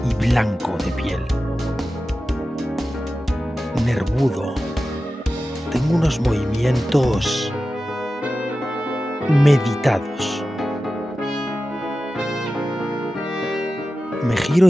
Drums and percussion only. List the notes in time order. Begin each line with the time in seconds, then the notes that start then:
0.10 kick, closed hi-hat
0.21 snare
0.31 kick, closed hi-hat
0.60 closed hi-hat
0.80 snare, closed hi-hat
1.09 closed hi-hat
1.29 kick, closed hi-hat
1.59 snare, closed hi-hat
1.79 snare, closed hi-hat
2.09 kick, closed hi-hat
2.29 kick, closed hi-hat
2.58 closed hi-hat
2.78 snare, closed hi-hat
3.07 closed hi-hat
3.28 kick, closed hi-hat
3.57 snare, closed hi-hat
3.77 snare, closed hi-hat
4.07 kick, closed hi-hat
4.17 snare
4.57 kick, snare, crash
4.77 kick, snare, crash
5.26 kick, crash
5.55 snare, ride
5.76 snare, ride
6.05 kick, ride
6.25 kick, ride
6.54 ride
6.74 snare
6.89 high tom
7.03 mid tom
7.14 floor tom